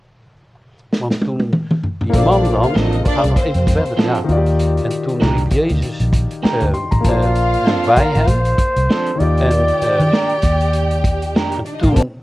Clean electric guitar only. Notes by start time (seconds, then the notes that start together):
2.74 F3 C4 D4 A4
3.97 F3 C4 D4 A4
5.20 A#3 D4 G4 A#4
6.43 A#3 D4 G4 A#4
7.66 F3 C4 D4 A4
8.90 F3 C4 D4 A4
10.12 A#3 D4 G4 A#4
11.35 A#3 D4 G4 A#4